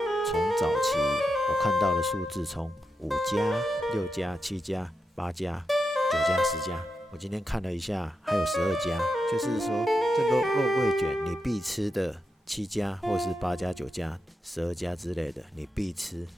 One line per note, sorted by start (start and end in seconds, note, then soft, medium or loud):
0.07 0.34 G#4 medium
0.34 0.52 A4 medium
0.51 0.77 A#4 medium
0.75 0.94 C5 medium
0.93 1.22 D5 loud
1.20 1.37 C#5 medium
1.36 2.21 C5 medium
3.11 3.35 C5 medium
3.37 3.54 A#4 medium
3.52 3.79 D5 medium
3.82 3.94 A#4 medium
5.70 5.97 D5 medium
5.96 6.13 C5 medium
6.12 6.37 E5 medium
6.38 6.46 C5 medium
8.28 8.53 D#5 medium
8.54 8.73 C#5 medium
8.71 8.98 D5 medium
8.99 9.16 C5 medium
9.15 9.42 A#4 medium
9.43 9.61 D4 medium
9.59 9.85 F4 medium
9.87 10.03 A4 medium
10.02 10.30 A#4 medium
10.28 10.45 A4 medium
10.43 11.29 G4 medium
13.03 13.29 F4 medium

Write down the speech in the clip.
从早期我看到的数字，从五家、六家、七家、八家、九家、十家。我今天看了一下，还有十二家，就是说这肉肉桂卷你必吃的七家，或是八家、九家、十二家之类的，你必吃。